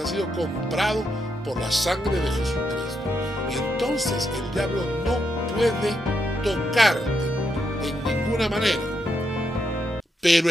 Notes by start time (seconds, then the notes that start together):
Already playing: C6
0.04 F2 G3 A3 C4 D#4 F4 C5 F5 A5 D#6
0.55 C2 A3 D#4 F4 C5
0.85 G3 A3 D#4
1.05 A1 A3 D#4 F4 C5
1.56 A#1 A3 C4 D#4 F4 A4 C5
2.05 C2 C3 D#3 A#3 C4 D#4 G4 A4 C5
2.37 D#4 G4 A#4
2.55 A#1 A#3 C4 D#4 G4 D#5
2.87 C5
3.05 G1 A#3 C4 D#4 G4 A#4 D#5
3.36 A#3 C4 D#4 G4 C5
3.46 G4
3.55 F1 A#3 C4 D#4 G4 A#4 C5
4.05 G1 G2 B2 G3 B3 D#4 F4 A#4 B4
4.37 G#4
4.55 B1 G3 B3 D#4 F4 A#4 B4
5.05 D#2 G3 B3 D#4 F4 A#4 C#5
5.36 G3 B3 D#4 F4 B4
5.55 F1 G3 A#3 B3 D#4 F4 G4 B4
6.05 G1 G2 D#3 G3 A#3 C4 D4 D#4 G4 A#4
6.37 D4 D#4 A#4
6.56 A#1 G3 C4 D4 D#4 A#4
6.87 C5
7.06 C2 G3 C4 D4 D#4 G4 A#4
7.37 G3 C4 D4 D#4 G4
7.48 G4
7.55 G1 G3 C4 D4 D#4 A#4 C5 D5
8.05 F1 D#3 A#3 C4 D#4 F4 C5
8.55 G1 A#3 C4 D#4 F4 A#4 C5
9.06 F1 A3 C4 D#4 F4 A4 C5
9.36 A3 C4 D#4 F4 C5
9.55 A#1 A3 C4 D#4 F4 A4 C5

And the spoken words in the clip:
has sido comprado por la sangre de Jesucristo. Y entonces el diablo no puede tocarte en ninguna manera. Pero